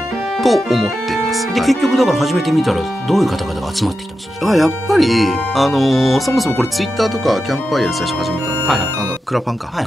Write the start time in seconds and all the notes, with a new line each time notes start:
Already playing: F4 F5
0.11 A#3 G4 D5 G5
0.38 A#3 D5
0.65 A#3 F4 D5 F5
0.92 A#3 A4 G5 A5
1.48 G4 G5
1.74 D4 F#4 F#5 A5
2.03 D4 D5
2.30 F#4 F#5
2.57 G3 G4 G5 A#5
4.26 G2 A#4 G5
5.09 G5 C6
5.65 A#5
5.91 D2 C4 F#5 A5
6.20 F#5
6.74 G2 A#3 D5 G5
7.58 C3 D#4 D#5 C6
7.86 F5
8.13 D#5
8.40 C5 F6
8.94 D#6